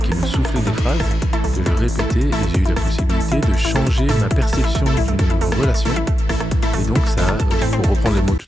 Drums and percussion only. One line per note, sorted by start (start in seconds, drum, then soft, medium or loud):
0.01 closed hi-hat soft
0.12 cross-stick medium
0.12 open hi-hat loud
0.23 closed hi-hat medium
0.34 kick loud
0.34 closed hi-hat medium
0.45 cross-stick loud
0.45 closed hi-hat medium
0.56 open hi-hat medium
0.67 closed hi-hat medium
0.78 kick loud
0.78 closed hi-hat loud
0.78 crash loud
0.89 closed hi-hat medium
1.00 kick medium
1.00 cross-stick medium
1.00 open hi-hat loud
1.11 closed hi-hat medium
1.22 kick loud
1.22 closed hi-hat medium
1.33 closed hi-hat medium
1.44 open hi-hat medium
1.55 closed hi-hat medium
1.66 kick loud
1.66 closed hi-hat medium
1.77 closed hi-hat medium
1.88 open hi-hat loud
1.99 cross-stick medium
1.99 closed hi-hat medium
2.10 kick loud
2.10 closed hi-hat loud
2.21 closed hi-hat medium
2.32 open hi-hat medium
2.43 closed hi-hat medium
2.54 kick loud
2.54 closed hi-hat loud
2.65 closed hi-hat medium
2.76 kick medium
2.76 cross-stick medium
2.76 open hi-hat loud
2.87 closed hi-hat medium
2.98 kick loud
2.98 closed hi-hat medium
3.10 closed hi-hat medium
3.21 open hi-hat loud
3.32 closed hi-hat medium
3.43 kick loud
3.43 closed hi-hat loud
3.54 closed hi-hat medium
3.65 open hi-hat loud
3.76 cross-stick medium
3.76 closed hi-hat medium
3.87 kick loud
3.87 closed hi-hat loud
3.98 closed hi-hat medium
4.09 open hi-hat loud
4.20 closed hi-hat medium
4.31 kick loud
4.31 closed hi-hat loud
4.42 closed hi-hat medium
4.53 kick medium
4.53 cross-stick medium
4.53 open hi-hat loud
4.64 closed hi-hat medium
4.75 kick loud
4.75 closed hi-hat medium
4.86 closed hi-hat medium
4.97 open hi-hat loud
5.08 closed hi-hat medium
5.19 kick loud
5.19 closed hi-hat loud
5.30 closed hi-hat medium
5.41 open hi-hat loud
5.52 cross-stick medium
5.52 closed hi-hat medium
5.63 kick loud
5.63 closed hi-hat loud
5.74 closed hi-hat medium
5.85 open hi-hat loud
5.96 closed hi-hat medium
6.07 kick loud
6.07 closed hi-hat medium
6.18 closed hi-hat soft
6.29 kick medium
6.29 cross-stick medium
6.29 open hi-hat loud
6.40 cross-stick medium
6.40 closed hi-hat medium
6.51 kick loud
6.51 closed hi-hat medium
6.62 closed hi-hat medium
6.73 open hi-hat loud
6.84 closed hi-hat medium
6.95 kick loud
6.95 closed hi-hat medium
7.07 closed hi-hat medium
7.18 open hi-hat loud
7.29 cross-stick medium
7.29 closed hi-hat medium
7.40 kick loud
7.40 closed hi-hat medium
7.51 closed hi-hat medium
7.62 open hi-hat loud
7.73 closed hi-hat medium
7.84 kick loud
7.84 closed hi-hat medium
7.84 ride medium
7.95 closed hi-hat soft
8.06 kick medium
8.06 cross-stick medium
8.06 open hi-hat loud
8.17 closed hi-hat medium
8.28 kick loud
8.28 closed hi-hat medium
8.28 ride medium